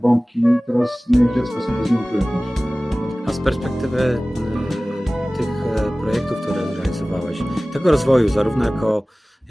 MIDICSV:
0, 0, Header, 1, 9, 480
1, 0, Start_track
1, 0, Tempo, 714286
1, 760, Time_signature, 4, 2, 24, 8
1, 5988, End_track
2, 0, Start_track
2, 0, Title_t, "Violin section"
2, 0, Program_c, 0, 48
2, 755, Note_on_c, 0, 85, 83
2, 756, Note_on_c, 0, 73, 73
2, 2171, Note_off_c, 0, 85, 0
2, 2172, Note_off_c, 0, 73, 0
2, 2196, Note_on_c, 0, 72, 66
2, 2198, Note_on_c, 0, 84, 70
2, 2669, Note_off_c, 0, 72, 0
2, 2670, Note_off_c, 0, 84, 0
2, 2677, Note_on_c, 0, 83, 72
2, 2678, Note_on_c, 0, 71, 75
2, 4092, Note_off_c, 0, 83, 0
2, 4093, Note_off_c, 0, 71, 0
2, 4117, Note_on_c, 0, 74, 70
2, 4118, Note_on_c, 0, 86, 70
2, 4589, Note_off_c, 0, 74, 0
2, 4589, Note_off_c, 0, 86, 0
2, 4591, Note_on_c, 0, 73, 63
2, 4594, Note_on_c, 0, 85, 80
2, 5988, Note_off_c, 0, 73, 0
2, 5988, Note_off_c, 0, 85, 0
2, 5988, End_track
3, 0, Start_track
3, 0, Title_t, "Flugelhorn"
3, 0, Program_c, 1, 56
3, 294, Note_on_c, 1, 73, 88
3, 399, Note_off_c, 1, 73, 0
3, 536, Note_on_c, 1, 74, 90
3, 641, Note_off_c, 1, 74, 0
3, 779, Note_on_c, 1, 71, 92
3, 1018, Note_on_c, 1, 69, 84
3, 1028, Note_off_c, 1, 71, 0
3, 1249, Note_off_c, 1, 69, 0
3, 1263, Note_on_c, 1, 66, 81
3, 1476, Note_off_c, 1, 66, 0
3, 1504, Note_on_c, 1, 68, 80
3, 1629, Note_on_c, 1, 69, 69
3, 1639, Note_off_c, 1, 68, 0
3, 2450, Note_off_c, 1, 69, 0
3, 3420, Note_on_c, 1, 71, 78
3, 3547, Note_on_c, 1, 69, 67
3, 3557, Note_off_c, 1, 71, 0
3, 3658, Note_on_c, 1, 68, 69
3, 3668, Note_off_c, 1, 69, 0
3, 4033, Note_on_c, 1, 71, 80
3, 4043, Note_off_c, 1, 68, 0
3, 4145, Note_on_c, 1, 74, 92
3, 4155, Note_off_c, 1, 71, 0
3, 4502, Note_off_c, 1, 74, 0
3, 5346, Note_on_c, 1, 71, 89
3, 5398, Note_off_c, 1, 71, 0
3, 5471, Note_on_c, 1, 69, 68
3, 5516, Note_off_c, 1, 69, 0
3, 5574, Note_on_c, 1, 68, 86
3, 5944, Note_on_c, 1, 71, 77
3, 5954, Note_off_c, 1, 68, 0
3, 5988, Note_off_c, 1, 71, 0
3, 5988, End_track
4, 0, Start_track
4, 0, Title_t, "Clean electric guitar"
4, 0, Program_c, 2, 27
4, 764, Note_on_c, 2, 57, 65
4, 766, Note_on_c, 2, 62, 80
4, 770, Note_on_c, 2, 66, 71
4, 770, Note_on_c, 2, 71, 76
4, 884, Note_off_c, 2, 71, 0
4, 886, Note_off_c, 2, 66, 0
4, 888, Note_off_c, 2, 62, 0
4, 897, Note_off_c, 2, 57, 0
4, 1133, Note_on_c, 2, 71, 51
4, 1135, Note_on_c, 2, 66, 52
4, 1136, Note_on_c, 2, 62, 45
4, 1140, Note_on_c, 2, 57, 42
4, 1222, Note_off_c, 2, 71, 0
4, 1223, Note_off_c, 2, 62, 0
4, 1223, Note_off_c, 2, 66, 0
4, 1226, Note_off_c, 2, 57, 0
4, 1485, Note_on_c, 2, 57, 73
4, 1489, Note_on_c, 2, 62, 69
4, 1491, Note_on_c, 2, 66, 73
4, 1493, Note_on_c, 2, 73, 83
4, 1615, Note_off_c, 2, 66, 0
4, 1617, Note_off_c, 2, 73, 0
4, 1618, Note_off_c, 2, 57, 0
4, 1618, Note_off_c, 2, 62, 0
4, 1962, Note_on_c, 2, 57, 63
4, 1965, Note_on_c, 2, 62, 65
4, 1967, Note_on_c, 2, 66, 72
4, 1971, Note_on_c, 2, 71, 75
4, 2092, Note_off_c, 2, 71, 0
4, 2096, Note_off_c, 2, 57, 0
4, 2096, Note_off_c, 2, 66, 0
4, 2098, Note_off_c, 2, 62, 0
4, 2440, Note_on_c, 2, 57, 63
4, 2446, Note_on_c, 2, 63, 80
4, 2447, Note_on_c, 2, 67, 71
4, 2450, Note_on_c, 2, 72, 76
4, 2567, Note_off_c, 2, 72, 0
4, 2569, Note_off_c, 2, 67, 0
4, 2573, Note_off_c, 2, 63, 0
4, 2576, Note_off_c, 2, 57, 0
4, 2683, Note_on_c, 2, 59, 60
4, 2685, Note_on_c, 2, 64, 67
4, 2688, Note_on_c, 2, 74, 77
4, 2690, Note_on_c, 2, 68, 75
4, 2811, Note_off_c, 2, 74, 0
4, 2814, Note_off_c, 2, 68, 0
4, 2817, Note_off_c, 2, 59, 0
4, 2818, Note_off_c, 2, 64, 0
4, 3061, Note_on_c, 2, 68, 50
4, 3061, Note_on_c, 2, 74, 51
4, 3064, Note_on_c, 2, 64, 47
4, 3069, Note_on_c, 2, 59, 42
4, 3146, Note_off_c, 2, 68, 0
4, 3146, Note_off_c, 2, 74, 0
4, 3148, Note_off_c, 2, 64, 0
4, 3150, Note_off_c, 2, 59, 0
4, 3410, Note_on_c, 2, 59, 67
4, 3415, Note_on_c, 2, 64, 74
4, 3415, Note_on_c, 2, 68, 80
4, 3419, Note_on_c, 2, 76, 81
4, 3536, Note_off_c, 2, 68, 0
4, 3539, Note_off_c, 2, 76, 0
4, 3540, Note_off_c, 2, 59, 0
4, 3540, Note_off_c, 2, 64, 0
4, 3883, Note_on_c, 2, 59, 76
4, 3886, Note_on_c, 2, 64, 74
4, 3887, Note_on_c, 2, 68, 79
4, 3891, Note_on_c, 2, 74, 67
4, 4011, Note_off_c, 2, 74, 0
4, 4014, Note_off_c, 2, 68, 0
4, 4016, Note_off_c, 2, 64, 0
4, 4017, Note_off_c, 2, 59, 0
4, 4368, Note_on_c, 2, 59, 70
4, 4371, Note_on_c, 2, 64, 69
4, 4373, Note_on_c, 2, 68, 78
4, 4374, Note_on_c, 2, 74, 78
4, 4493, Note_off_c, 2, 74, 0
4, 4499, Note_off_c, 2, 59, 0
4, 4499, Note_off_c, 2, 68, 0
4, 4501, Note_off_c, 2, 64, 0
4, 4609, Note_on_c, 2, 57, 53
4, 4611, Note_on_c, 2, 64, 72
4, 4617, Note_on_c, 2, 68, 65
4, 4618, Note_on_c, 2, 73, 66
4, 4732, Note_off_c, 2, 73, 0
4, 4733, Note_off_c, 2, 68, 0
4, 4737, Note_off_c, 2, 64, 0
4, 4740, Note_off_c, 2, 57, 0
4, 4977, Note_on_c, 2, 73, 55
4, 4980, Note_on_c, 2, 68, 46
4, 4983, Note_on_c, 2, 64, 51
4, 4987, Note_on_c, 2, 57, 47
4, 5064, Note_off_c, 2, 73, 0
4, 5065, Note_off_c, 2, 68, 0
4, 5067, Note_off_c, 2, 64, 0
4, 5069, Note_off_c, 2, 57, 0
4, 5320, Note_on_c, 2, 57, 71
4, 5323, Note_on_c, 2, 64, 82
4, 5325, Note_on_c, 2, 68, 70
4, 5328, Note_on_c, 2, 76, 82
4, 5445, Note_off_c, 2, 68, 0
4, 5446, Note_off_c, 2, 76, 0
4, 5448, Note_off_c, 2, 64, 0
4, 5455, Note_off_c, 2, 57, 0
4, 5789, Note_on_c, 2, 57, 65
4, 5796, Note_on_c, 2, 64, 68
4, 5798, Note_on_c, 2, 68, 63
4, 5798, Note_on_c, 2, 73, 83
4, 5924, Note_off_c, 2, 73, 0
4, 5926, Note_off_c, 2, 68, 0
4, 5927, Note_off_c, 2, 64, 0
4, 5929, Note_off_c, 2, 57, 0
4, 5988, End_track
5, 0, Start_track
5, 0, Title_t, "Tine electric piano"
5, 0, Program_c, 3, 4
5, 754, Note_on_c, 3, 54, 63
5, 759, Note_on_c, 3, 57, 58
5, 764, Note_on_c, 3, 59, 61
5, 770, Note_on_c, 3, 62, 57
5, 774, Note_on_c, 3, 69, 72
5, 893, Control_c, 3, 64, 127
5, 1342, Note_off_c, 3, 54, 0
5, 1344, Note_off_c, 3, 57, 0
5, 1347, Note_off_c, 3, 59, 0
5, 1350, Note_off_c, 3, 62, 0
5, 1352, Note_off_c, 3, 69, 0
5, 1949, Note_on_c, 3, 54, 73
5, 1955, Note_on_c, 3, 57, 60
5, 1961, Note_on_c, 3, 59, 63
5, 1965, Note_on_c, 3, 62, 64
5, 1973, Note_on_c, 3, 69, 76
5, 2189, Note_off_c, 3, 57, 0
5, 2192, Note_on_c, 3, 53, 83
5, 2195, Note_off_c, 3, 54, 0
5, 2197, Note_on_c, 3, 57, 70
5, 2201, Note_off_c, 3, 59, 0
5, 2203, Note_off_c, 3, 62, 0
5, 2204, Note_on_c, 3, 60, 73
5, 2207, Note_off_c, 3, 69, 0
5, 2208, Control_c, 3, 64, 0
5, 2209, Note_on_c, 3, 63, 77
5, 2213, Note_on_c, 3, 67, 94
5, 2312, Control_c, 3, 64, 127
5, 2392, Note_off_c, 3, 53, 0
5, 2395, Note_off_c, 3, 57, 0
5, 2399, Note_off_c, 3, 60, 0
5, 2401, Note_off_c, 3, 63, 0
5, 2403, Note_off_c, 3, 67, 0
5, 2434, Note_on_c, 3, 53, 63
5, 2439, Note_on_c, 3, 57, 57
5, 2444, Note_on_c, 3, 60, 58
5, 2449, Note_on_c, 3, 63, 64
5, 2454, Note_on_c, 3, 67, 63
5, 2589, Note_off_c, 3, 53, 0
5, 2592, Note_off_c, 3, 57, 0
5, 2594, Note_off_c, 3, 60, 0
5, 2597, Note_off_c, 3, 63, 0
5, 2599, Note_off_c, 3, 67, 0
5, 2676, Note_on_c, 3, 52, 76
5, 2679, Note_on_c, 3, 56, 74
5, 2683, Note_on_c, 3, 59, 69
5, 2689, Note_on_c, 3, 62, 67
5, 2690, Control_c, 3, 64, 0
5, 2696, Note_on_c, 3, 68, 82
5, 2812, Control_c, 3, 64, 127
5, 3263, Note_off_c, 3, 52, 0
5, 3265, Note_off_c, 3, 56, 0
5, 3266, Note_off_c, 3, 59, 0
5, 3269, Note_off_c, 3, 62, 0
5, 3273, Note_off_c, 3, 68, 0
5, 3873, Note_on_c, 3, 52, 73
5, 3880, Note_on_c, 3, 56, 62
5, 3885, Note_on_c, 3, 59, 64
5, 3889, Note_on_c, 3, 62, 59
5, 3895, Note_on_c, 3, 68, 86
5, 4169, Note_off_c, 3, 52, 0
5, 4173, Note_off_c, 3, 56, 0
5, 4175, Note_off_c, 3, 59, 0
5, 4177, Note_off_c, 3, 62, 0
5, 4180, Note_off_c, 3, 68, 0
5, 4352, Note_on_c, 3, 52, 53
5, 4355, Note_on_c, 3, 56, 48
5, 4364, Note_on_c, 3, 59, 54
5, 4370, Note_on_c, 3, 62, 52
5, 4373, Note_on_c, 3, 68, 53
5, 4508, Note_off_c, 3, 52, 0
5, 4510, Note_off_c, 3, 56, 0
5, 4514, Note_off_c, 3, 59, 0
5, 4517, Note_off_c, 3, 62, 0
5, 4519, Note_off_c, 3, 68, 0
5, 4597, Note_on_c, 3, 52, 86
5, 4601, Note_on_c, 3, 56, 67
5, 4607, Note_on_c, 3, 57, 67
5, 4610, Control_c, 3, 64, 0
5, 4611, Note_on_c, 3, 60, 55
5, 4616, Note_on_c, 3, 68, 87
5, 4652, Note_on_c, 3, 61, 70
5, 4653, Note_off_c, 3, 60, 0
5, 4738, Control_c, 3, 64, 127
5, 5183, Note_off_c, 3, 52, 0
5, 5185, Note_off_c, 3, 56, 0
5, 5188, Note_off_c, 3, 57, 0
5, 5192, Note_off_c, 3, 68, 0
5, 5211, Note_off_c, 3, 61, 0
5, 5792, Note_on_c, 3, 52, 71
5, 5796, Note_on_c, 3, 56, 65
5, 5802, Note_on_c, 3, 57, 64
5, 5807, Note_on_c, 3, 61, 67
5, 5812, Note_on_c, 3, 68, 80
5, 5988, Note_off_c, 3, 52, 0
5, 5988, Note_off_c, 3, 56, 0
5, 5988, Note_off_c, 3, 57, 0
5, 5988, Note_off_c, 3, 61, 0
5, 5988, Note_off_c, 3, 68, 0
5, 5988, End_track
6, 0, Start_track
6, 0, Title_t, "Fingered electric bass"
6, 0, Program_c, 4, 33
6, 765, Note_on_c, 4, 35, 69
6, 973, Note_off_c, 4, 35, 0
6, 1132, Note_on_c, 4, 37, 85
6, 1228, Note_off_c, 4, 37, 0
6, 1487, Note_on_c, 4, 35, 78
6, 1694, Note_off_c, 4, 35, 0
6, 1726, Note_on_c, 4, 38, 79
6, 1934, Note_off_c, 4, 38, 0
6, 1964, Note_on_c, 4, 33, 82
6, 2076, Note_off_c, 4, 33, 0
6, 2202, Note_on_c, 4, 29, 86
6, 2315, Note_off_c, 4, 29, 0
6, 2332, Note_on_c, 4, 29, 74
6, 2428, Note_off_c, 4, 29, 0
6, 2441, Note_on_c, 4, 29, 77
6, 2651, Note_off_c, 4, 29, 0
6, 2683, Note_on_c, 4, 28, 82
6, 2892, Note_off_c, 4, 28, 0
6, 2923, Note_on_c, 4, 28, 82
6, 3132, Note_off_c, 4, 28, 0
6, 3404, Note_on_c, 4, 30, 81
6, 3822, Note_off_c, 4, 30, 0
6, 3883, Note_on_c, 4, 28, 84
6, 4205, Note_off_c, 4, 28, 0
6, 4603, Note_on_c, 4, 33, 78
6, 4812, Note_off_c, 4, 33, 0
6, 4973, Note_on_c, 4, 35, 80
6, 5068, Note_off_c, 4, 35, 0
6, 5328, Note_on_c, 4, 33, 83
6, 5534, Note_off_c, 4, 33, 0
6, 5567, Note_on_c, 4, 37, 74
6, 5774, Note_off_c, 4, 37, 0
6, 5806, Note_on_c, 4, 32, 76
6, 5916, Note_off_c, 4, 32, 0
6, 5988, End_track
7, 0, Start_track
7, 0, Title_t, "Muted clean electric guitar strokes"
7, 892, Note_on_c, 9, 29, 49
7, 960, Note_off_c, 9, 29, 0
7, 1005, Note_on_c, 9, 29, 32
7, 1072, Note_off_c, 9, 29, 0
7, 1243, Note_on_c, 9, 29, 34
7, 1311, Note_off_c, 9, 29, 0
7, 1381, Note_on_c, 9, 29, 43
7, 1449, Note_off_c, 9, 29, 0
7, 1619, Note_on_c, 9, 29, 38
7, 1686, Note_off_c, 9, 29, 0
7, 1859, Note_on_c, 9, 29, 29
7, 1926, Note_off_c, 9, 29, 0
7, 2209, Note_on_c, 9, 29, 35
7, 2276, Note_off_c, 9, 29, 0
7, 2332, Note_on_c, 9, 29, 35
7, 2399, Note_off_c, 9, 29, 0
7, 2575, Note_on_c, 9, 29, 39
7, 2642, Note_off_c, 9, 29, 0
7, 2819, Note_on_c, 9, 29, 42
7, 2886, Note_off_c, 9, 29, 0
7, 2932, Note_on_c, 9, 29, 37
7, 2999, Note_off_c, 9, 29, 0
7, 3170, Note_on_c, 9, 29, 28
7, 3237, Note_off_c, 9, 29, 0
7, 3299, Note_on_c, 9, 29, 38
7, 3366, Note_off_c, 9, 29, 0
7, 3542, Note_on_c, 9, 29, 40
7, 3609, Note_off_c, 9, 29, 0
7, 3777, Note_on_c, 9, 29, 26
7, 3845, Note_off_c, 9, 29, 0
7, 4019, Note_on_c, 9, 29, 36
7, 4086, Note_off_c, 9, 29, 0
7, 4126, Note_on_c, 9, 29, 37
7, 4193, Note_off_c, 9, 29, 0
7, 4261, Note_on_c, 9, 29, 33
7, 4329, Note_off_c, 9, 29, 0
7, 4501, Note_on_c, 9, 29, 32
7, 4569, Note_off_c, 9, 29, 0
7, 4740, Note_on_c, 9, 29, 34
7, 4807, Note_off_c, 9, 29, 0
7, 4849, Note_on_c, 9, 29, 42
7, 4916, Note_off_c, 9, 29, 0
7, 5211, Note_on_c, 9, 29, 31
7, 5278, Note_off_c, 9, 29, 0
7, 5448, Note_on_c, 9, 29, 44
7, 5516, Note_off_c, 9, 29, 0
7, 5688, Note_on_c, 9, 29, 34
7, 5756, Note_off_c, 9, 29, 0
7, 5932, Note_on_c, 9, 29, 31
7, 5988, Note_off_c, 9, 29, 0
7, 5988, End_track
8, 0, Start_track
8, 0, Title_t, "Muted fingered electric bass strokes"
8, 1372, Note_on_c, 9, 29, 40
8, 1439, Note_off_c, 9, 29, 0
8, 5215, Note_on_c, 9, 29, 41
8, 5282, Note_off_c, 9, 29, 0
8, 5988, End_track
9, 0, Start_track
9, 0, Title_t, "Drums"
9, 762, Note_on_c, 9, 36, 102
9, 762, Note_on_c, 9, 62, 28
9, 762, Note_on_c, 9, 64, 67
9, 766, Note_on_c, 9, 42, 78
9, 830, Note_off_c, 9, 36, 0
9, 830, Note_off_c, 9, 62, 0
9, 830, Note_off_c, 9, 64, 0
9, 833, Note_off_c, 9, 42, 0
9, 1009, Note_on_c, 9, 42, 60
9, 1076, Note_off_c, 9, 42, 0
9, 1131, Note_on_c, 9, 63, 66
9, 1198, Note_off_c, 9, 63, 0
9, 1240, Note_on_c, 9, 62, 29
9, 1240, Note_on_c, 9, 63, 57
9, 1243, Note_on_c, 9, 42, 84
9, 1246, Note_on_c, 9, 38, 97
9, 1307, Note_off_c, 9, 62, 0
9, 1307, Note_off_c, 9, 63, 0
9, 1310, Note_off_c, 9, 42, 0
9, 1313, Note_off_c, 9, 38, 0
9, 1484, Note_on_c, 9, 36, 76
9, 1485, Note_on_c, 9, 62, 25
9, 1485, Note_on_c, 9, 64, 58
9, 1486, Note_on_c, 9, 42, 68
9, 1551, Note_off_c, 9, 36, 0
9, 1552, Note_off_c, 9, 62, 0
9, 1552, Note_off_c, 9, 64, 0
9, 1553, Note_off_c, 9, 42, 0
9, 1721, Note_on_c, 9, 62, 23
9, 1721, Note_on_c, 9, 63, 51
9, 1722, Note_on_c, 9, 42, 86
9, 1723, Note_on_c, 9, 36, 84
9, 1788, Note_off_c, 9, 62, 0
9, 1788, Note_off_c, 9, 63, 0
9, 1789, Note_off_c, 9, 42, 0
9, 1790, Note_off_c, 9, 36, 0
9, 1960, Note_on_c, 9, 42, 66
9, 1961, Note_on_c, 9, 36, 71
9, 1966, Note_on_c, 9, 63, 41
9, 2027, Note_off_c, 9, 42, 0
9, 2028, Note_off_c, 9, 36, 0
9, 2033, Note_off_c, 9, 63, 0
9, 2203, Note_on_c, 9, 42, 72
9, 2205, Note_on_c, 9, 38, 91
9, 2270, Note_off_c, 9, 42, 0
9, 2272, Note_off_c, 9, 38, 0
9, 2328, Note_on_c, 9, 36, 84
9, 2334, Note_on_c, 9, 63, 37
9, 2395, Note_off_c, 9, 36, 0
9, 2401, Note_off_c, 9, 63, 0
9, 2432, Note_on_c, 9, 46, 60
9, 2441, Note_on_c, 9, 62, 25
9, 2441, Note_on_c, 9, 64, 56
9, 2499, Note_off_c, 9, 46, 0
9, 2508, Note_off_c, 9, 62, 0
9, 2508, Note_off_c, 9, 64, 0
9, 2570, Note_on_c, 9, 38, 28
9, 2637, Note_off_c, 9, 38, 0
9, 2677, Note_on_c, 9, 64, 64
9, 2678, Note_on_c, 9, 42, 85
9, 2744, Note_off_c, 9, 64, 0
9, 2745, Note_off_c, 9, 42, 0
9, 2925, Note_on_c, 9, 42, 64
9, 2993, Note_off_c, 9, 42, 0
9, 3049, Note_on_c, 9, 63, 66
9, 3117, Note_off_c, 9, 63, 0
9, 3161, Note_on_c, 9, 62, 33
9, 3161, Note_on_c, 9, 63, 65
9, 3162, Note_on_c, 9, 42, 83
9, 3164, Note_on_c, 9, 38, 99
9, 3229, Note_off_c, 9, 42, 0
9, 3229, Note_off_c, 9, 62, 0
9, 3229, Note_off_c, 9, 63, 0
9, 3231, Note_off_c, 9, 38, 0
9, 3404, Note_on_c, 9, 36, 75
9, 3406, Note_on_c, 9, 42, 67
9, 3409, Note_on_c, 9, 62, 24
9, 3409, Note_on_c, 9, 64, 55
9, 3471, Note_off_c, 9, 36, 0
9, 3474, Note_off_c, 9, 42, 0
9, 3477, Note_off_c, 9, 62, 0
9, 3477, Note_off_c, 9, 64, 0
9, 3641, Note_on_c, 9, 42, 86
9, 3641, Note_on_c, 9, 63, 53
9, 3708, Note_off_c, 9, 42, 0
9, 3709, Note_off_c, 9, 63, 0
9, 3877, Note_on_c, 9, 42, 62
9, 3880, Note_on_c, 9, 36, 68
9, 3892, Note_on_c, 9, 62, 20
9, 3892, Note_on_c, 9, 63, 47
9, 3944, Note_off_c, 9, 42, 0
9, 3947, Note_off_c, 9, 36, 0
9, 3959, Note_off_c, 9, 62, 0
9, 3959, Note_off_c, 9, 63, 0
9, 4118, Note_on_c, 9, 42, 83
9, 4121, Note_on_c, 9, 38, 89
9, 4127, Note_on_c, 9, 62, 35
9, 4186, Note_off_c, 9, 42, 0
9, 4188, Note_off_c, 9, 38, 0
9, 4194, Note_off_c, 9, 62, 0
9, 4267, Note_on_c, 9, 63, 41
9, 4334, Note_off_c, 9, 63, 0
9, 4355, Note_on_c, 9, 46, 62
9, 4367, Note_on_c, 9, 62, 29
9, 4367, Note_on_c, 9, 64, 68
9, 4423, Note_off_c, 9, 46, 0
9, 4435, Note_off_c, 9, 62, 0
9, 4435, Note_off_c, 9, 64, 0
9, 4602, Note_on_c, 9, 36, 105
9, 4604, Note_on_c, 9, 42, 86
9, 4606, Note_on_c, 9, 62, 31
9, 4606, Note_on_c, 9, 64, 65
9, 4669, Note_off_c, 9, 36, 0
9, 4672, Note_off_c, 9, 42, 0
9, 4673, Note_off_c, 9, 62, 0
9, 4673, Note_off_c, 9, 64, 0
9, 4846, Note_on_c, 9, 62, 31
9, 4847, Note_on_c, 9, 42, 62
9, 4913, Note_off_c, 9, 62, 0
9, 4915, Note_off_c, 9, 42, 0
9, 4971, Note_on_c, 9, 63, 71
9, 5038, Note_off_c, 9, 63, 0
9, 5080, Note_on_c, 9, 62, 30
9, 5080, Note_on_c, 9, 63, 58
9, 5086, Note_on_c, 9, 42, 83
9, 5089, Note_on_c, 9, 38, 104
9, 5148, Note_off_c, 9, 62, 0
9, 5148, Note_off_c, 9, 63, 0
9, 5153, Note_off_c, 9, 42, 0
9, 5156, Note_off_c, 9, 38, 0
9, 5325, Note_on_c, 9, 36, 79
9, 5327, Note_on_c, 9, 62, 29
9, 5327, Note_on_c, 9, 64, 51
9, 5328, Note_on_c, 9, 42, 63
9, 5392, Note_off_c, 9, 36, 0
9, 5394, Note_off_c, 9, 62, 0
9, 5394, Note_off_c, 9, 64, 0
9, 5395, Note_off_c, 9, 42, 0
9, 5563, Note_on_c, 9, 36, 83
9, 5564, Note_on_c, 9, 62, 23
9, 5564, Note_on_c, 9, 63, 53
9, 5565, Note_on_c, 9, 42, 79
9, 5630, Note_off_c, 9, 36, 0
9, 5632, Note_off_c, 9, 42, 0
9, 5632, Note_off_c, 9, 62, 0
9, 5632, Note_off_c, 9, 63, 0
9, 5802, Note_on_c, 9, 36, 64
9, 5805, Note_on_c, 9, 42, 60
9, 5811, Note_on_c, 9, 62, 25
9, 5811, Note_on_c, 9, 63, 44
9, 5869, Note_off_c, 9, 36, 0
9, 5872, Note_off_c, 9, 42, 0
9, 5878, Note_off_c, 9, 62, 0
9, 5878, Note_off_c, 9, 63, 0
9, 5988, End_track
0, 0, End_of_file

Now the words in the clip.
bombki, teraz niech dziecko sobie zmontuje ten świat. A z perspektywy y, tych e, projektów, które zrealizowałeś, tego rozwoju, zarówno jako,